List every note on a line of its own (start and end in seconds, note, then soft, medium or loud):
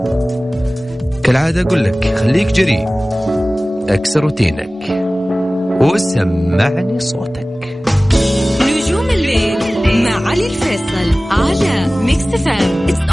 0.00 1.44 B2 medium
0.00 1.45 B3 medium
0.00 0.26 E5 medium
0.04 1.45 A4 medium
0.04 0.12 C#5 medium
0.12 1.49 D5 medium
1.64 2.00 A2 medium
1.64 2.01 A3 medium
1.64 2.01 G#4 medium
1.64 2.02 C#5 medium
2.04 2.41 A2 medium
2.04 2.41 A3 medium
2.04 2.41 G#4 medium
2.04 2.42 C#5 medium
2.71 2.86 E5 soft
2.71 2.86 G#5 medium
2.86 3.10 F#5 medium
3.12 3.50 C#5 medium
3.12 3.28 E5 medium
3.26 4.68 G#3 medium
3.26 4.69 D4 medium
3.26 4.69 F#4 medium
3.26 4.70 E5 medium
4.88 5.25 F#3 medium
4.88 5.25 C#4 medium
4.88 5.26 A4 medium
4.88 5.26 E5 medium
5.29 5.65 F#3 medium
5.29 5.66 C#4 medium
5.29 5.66 A4 medium
5.29 5.66 E5 medium
5.69 6.41 F#3 medium
5.69 6.42 C#4 medium
5.69 6.42 A4 medium
5.69 6.43 E5 medium
6.51 7.93 B2 medium
6.51 7.93 B3 medium
6.51 7.94 A4 medium
6.51 7.94 D5 medium
8.13 9.21 A3 medium
8.13 9.21 E4 medium
8.13 9.22 G#4 medium
8.13 9.22 C#5 medium
9.34 9.71 A3 medium
9.34 9.71 E4 medium
9.34 9.72 G#4 medium
9.34 9.72 E5 medium
9.74 11.17 G#3 medium
9.74 11.17 E4 medium
9.74 11.18 F#4 medium
9.74 11.18 D5 medium
11.37 12.45 F#3 medium
11.37 12.46 C#4 medium
11.37 12.46 A4 medium
11.37 12.47 E5 loud
12.59 12.95 F#3 medium
12.59 12.95 C#4 medium
12.59 12.95 A4 medium
12.59 12.95 B4 medium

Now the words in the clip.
كالعادة أقول لك خليك جريء اكسر روتينك وسمعني صوتك. نجوم الليل مع علي الفيصل على Mix FM It's